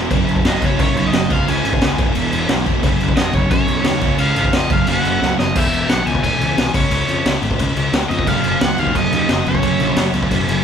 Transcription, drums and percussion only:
0.11 kick, crash
0.28 crash
0.36 kick
0.45 snare, crash
0.62 kick, crash
0.79 kick, crash
0.97 crash
1.13 snare, crash
1.30 kick, crash
1.48 crash
1.65 crash
1.73 kick
1.81 snare, crash
1.98 kick, crash
2.15 crash
2.32 crash
2.49 snare, crash
2.66 kick, crash
2.83 kick, crash
3.00 crash
3.09 kick
3.17 snare, crash
3.33 kick, crash
3.51 kick, crash
3.68 crash
3.84 snare, crash
4.01 kick, crash
4.18 crash
4.36 crash
4.45 kick
4.53 snare, crash
4.70 kick, crash
4.87 crash
5.05 crash
5.22 snare
5.39 snare
5.56 kick, crash
5.73 crash
5.89 snare, crash
6.07 crash
6.15 kick
6.24 kick, crash
6.41 crash
6.58 snare, crash
6.74 kick, crash
6.91 crash
7.08 crash
7.26 snare, crash
7.42 crash
7.51 kick
7.59 kick, crash
7.76 crash
7.93 snare, crash
8.11 crash
8.19 kick
8.27 kick, crash
8.44 crash
8.61 snare, crash
8.78 crash
8.87 kick
8.95 kick, crash
9.12 crash
9.29 snare, crash
9.46 crash
9.55 kick
9.63 kick, crash
9.80 crash
9.96 snare, crash
10.14 crash
10.23 kick
10.31 kick, crash
10.49 crash

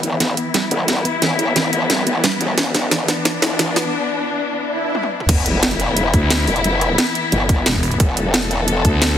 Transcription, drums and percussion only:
0.03 closed hi-hat
0.20 snare, closed hi-hat
0.37 closed hi-hat
0.54 snare, closed hi-hat
0.71 closed hi-hat
0.88 snare, closed hi-hat
1.05 closed hi-hat
1.22 snare, closed hi-hat
1.39 closed hi-hat
1.56 snare, closed hi-hat
1.73 closed hi-hat
1.90 snare, closed hi-hat
2.07 closed hi-hat
2.24 snare, closed hi-hat
2.41 closed hi-hat
2.58 snare, closed hi-hat
2.74 snare, closed hi-hat
2.91 snare, closed hi-hat
3.08 snare, closed hi-hat
3.25 snare, closed hi-hat
3.42 snare, closed hi-hat
3.59 snare, closed hi-hat
3.76 snare, open hi-hat
4.95 high tom
5.03 high tom
5.20 mid tom
5.29 kick, closed hi-hat, crash
5.46 closed hi-hat
5.63 snare, closed hi-hat
5.71 closed hi-hat
5.80 closed hi-hat
5.97 closed hi-hat
6.14 kick, closed hi-hat
6.30 snare, closed hi-hat
6.47 cross-stick, open hi-hat
6.56 closed hi-hat
6.64 closed hi-hat
6.81 cross-stick, closed hi-hat
6.98 snare, closed hi-hat
7.07 closed hi-hat
7.15 closed hi-hat
7.32 closed hi-hat
7.49 kick, closed hi-hat
7.66 snare, closed hi-hat
7.75 kick
7.83 cross-stick, open hi-hat
7.91 closed hi-hat
8.00 kick, closed hi-hat
8.17 closed hi-hat
8.34 snare, closed hi-hat
8.42 closed hi-hat
8.51 closed hi-hat
8.68 closed hi-hat
8.85 kick, closed hi-hat
9.02 snare, closed hi-hat

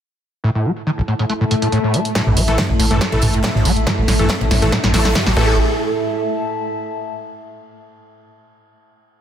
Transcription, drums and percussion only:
0.65 closed hi-hat
0.77 closed hi-hat
0.87 closed hi-hat
1.08 closed hi-hat
1.19 closed hi-hat
1.30 closed hi-hat
1.51 closed hi-hat
1.62 closed hi-hat
1.72 closed hi-hat
1.94 closed hi-hat
2.05 closed hi-hat
2.15 kick, snare, closed hi-hat, ride
2.27 mid tom
2.37 open hi-hat, ride
2.48 closed hi-hat, ride
2.58 kick, snare, closed hi-hat, mid tom, ride
2.80 open hi-hat, ride
2.91 closed hi-hat, mid tom
3.01 kick, snare, closed hi-hat, ride
3.12 ride
3.22 snare, mid tom, open hi-hat, ride
3.34 closed hi-hat, ride
3.43 kick, snare, closed hi-hat, ride
3.55 snare, mid tom
3.65 open hi-hat, ride
3.77 closed hi-hat
3.87 kick, snare, closed hi-hat, mid tom, ride
4.08 snare, open hi-hat, ride
4.19 closed hi-hat, mid tom
4.29 kick, snare, closed hi-hat, ride
4.41 ride
4.51 snare, mid tom, open hi-hat, ride
4.61 snare, closed hi-hat
4.72 kick, snare, closed hi-hat, ride
4.84 snare, mid tom
4.93 snare, open hi-hat
5.05 snare, closed hi-hat
5.15 kick, snare, closed hi-hat, mid tom, ride
5.26 snare
5.37 kick, crash

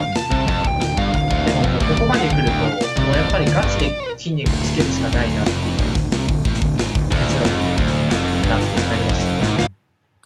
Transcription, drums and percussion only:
0.15 snare, open hi-hat
0.32 kick
0.48 kick, open hi-hat
0.65 kick
0.81 snare, open hi-hat
0.98 kick
1.14 kick, open hi-hat
1.31 kick
1.47 snare, open hi-hat
1.64 kick
1.80 kick, open hi-hat
1.97 kick
2.13 snare, open hi-hat
2.30 kick
2.47 kick, open hi-hat
2.80 snare, open hi-hat
2.97 kick
3.13 kick, open hi-hat
3.30 kick
3.46 snare, open hi-hat
3.63 kick
3.80 kick, crash
4.46 kick, crash
4.63 snare, open hi-hat
4.80 snare, open hi-hat
4.96 open hi-hat
5.13 kick, open hi-hat
5.30 open hi-hat
5.46 snare, open hi-hat
5.62 open hi-hat
5.79 kick, open hi-hat
5.95 kick, snare, open hi-hat
6.12 snare, open hi-hat
6.29 kick, open hi-hat
6.45 kick, open hi-hat
6.54 snare
6.62 kick
6.79 snare, open hi-hat
6.95 kick, open hi-hat
7.12 kick, crash
7.29 snare, open hi-hat
7.44 snare, open hi-hat
7.61 open hi-hat
7.78 kick
7.87 snare
7.95 open hi-hat
8.11 snare, open hi-hat
8.28 open hi-hat
8.44 kick, open hi-hat
8.60 snare, open hi-hat
8.77 snare, open hi-hat
8.93 open hi-hat
9.09 kick, open hi-hat
9.19 snare
9.26 open hi-hat
9.43 snare
9.59 snare

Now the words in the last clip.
うん。でももうここまで来ると、もうやっぱりガチで筋肉つけるしかないなっていう結論になって、なりましたね。